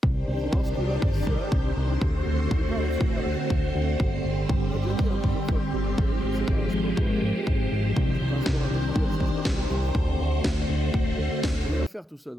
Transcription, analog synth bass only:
X:1
M:4/4
L:1/8
Q:1/4=121
K:Cm
V:1 name="Analog synth bass" clef=bass
C,, C,, C,, C,, G,,, C,, C,, C,, | D,, D,, D,, D,, D,,, D,, D,, D,, | G,,, G,,, G,,, G,,, G,, G,,, G,,, G,,, | A,,, A,,, A,,, A,,, A,, A,,, A,,, A,,, |
C,, C,, C,, C,, G,,, C,, C,, C,, | D,, D,, D,, D,, D,,, D,, D,, D,, |]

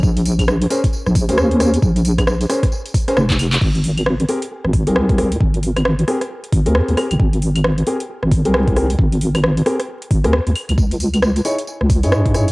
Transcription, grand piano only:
X:1
M:4/4
L:1/16
Q:"Swing 16ths" 1/4=134
K:Ab
V:1 name="Grand piano"
z6 [DABc] z4 [DABc]3 [DABc] z | z6 [DABc] z4 [DABc] z4 | z6 [CGAB] z4 [CGAB]3 [CGAB] z | z6 [CGAB] z4 [CGAB]3 [CGAB] z |
z6 [CGAB] z4 [CGAB]3 [CGAB] z | z6 [CGAB] z4 [CGAB] z4 | z6 [E_FAd] z4 [EFAd]3 [EFAd] z |]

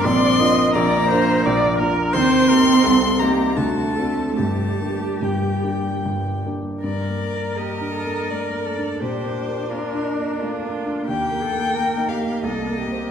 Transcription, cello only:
X:1
M:3/4
L:1/8
Q:1/4=85
K:Gm
V:1 name="Cello"
C2 B,3 z | C3 B, A,2 | A,2 G,3 z | B2 G A B A |
G2 F E F2 | G A B G A G |]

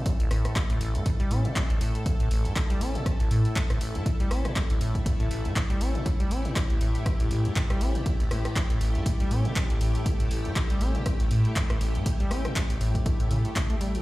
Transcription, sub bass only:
X:1
M:4/4
L:1/8
Q:"Swing 16ths" 1/4=120
K:Amix
V:1 name="Sub bass" clef=bass
z A,,, z A,,, z A,, z A,,, | z A,,, z A,,, z A,, z A,,, | z A,,, z A,,, z A,,, z A,,, | z A,,, z A,,, z A,, z A,,, |
z A,,, z A,,, z A,, z A,,, | z A,,, z A,,, z A,, z A,,, | z A,,, z A,,, z A,, z A,,, |]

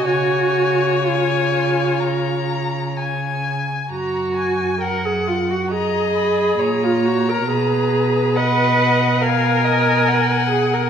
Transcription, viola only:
X:1
M:4/4
L:1/16
Q:1/4=66
K:F#
V:1 name="Viola"
F4 E8 z4 | F4 A G E F G4- G E F A | G4 B4 A6 G A |]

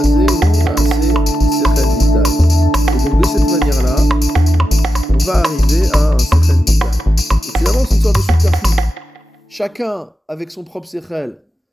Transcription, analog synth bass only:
X:1
M:4/4
L:1/16
Q:"Swing 16ths" 1/4=122
K:Cmix
V:1 name="Analog synth bass" clef=bass
A,,,2 z E,,2 z A,,,3 G,,, z A,,, z A,,,2 z | A,,,2 z E,,2 z A,,,2 z A,,, z A,,, z A,,,2 z | A,,,2 z E,,2 z A,,,2 z A,,, z A,,, z A,,,2 z | A,,,2 z E,,2 z A,,,2 z A,,, z A,,, z A,,,2 z |
A,,,2 z E,,2 z A,,,2 z8 |]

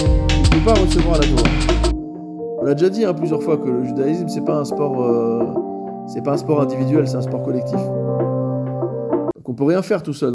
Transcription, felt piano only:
X:1
M:4/4
L:1/16
Q:"Swing 16ths" 1/4=129
K:Gm
V:1 name="Felt piano"
[GBcd]3 z12 z | z4 B d6- d A4- | A8 G8- | G2 z6 C8- |
C2 G, B, C2 C6 B, D D2 |]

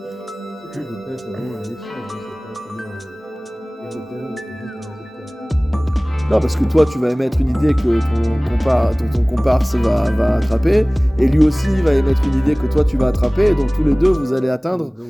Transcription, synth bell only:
X:1
M:4/4
L:1/16
Q:"Swing 16ths" 1/4=132
K:Ddor
V:1 name="Synth bell"
z2 e'4 z8 z2 | z2 d'3 z d' d' g'2 z6 | z6 a'3 z6 z | z2 d'3 z6 d' d' z3 |
z2 e'4 z8 z2 | z2 d'3 z d' d' g'2 z6 | z6 a'3 z6 z | z2 d'3 z6 d' d' z3 |]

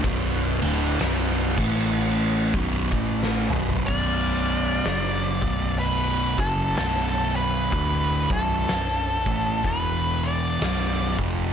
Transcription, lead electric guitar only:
X:1
M:4/4
L:1/8
Q:"Swing" 1/4=62
K:Bm
V:1 name="Lead electric guitar"
z8 | d4 B A A B- | B A3 B d2 z |]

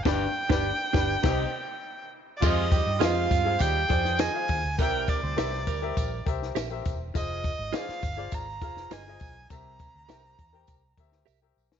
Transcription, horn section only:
X:1
M:4/4
L:1/16
Q:1/4=102
K:Fdor
V:1 name="Horn section"
z16 | [C,A,F]2 [G,EG]2 [C,A,F]4 [G,EG]2 [F,EA]4 z2 | [G,=EB]3 [G,Ec] [G,Ec]2 [G,EB]4 z6 | z16 |
z16 |]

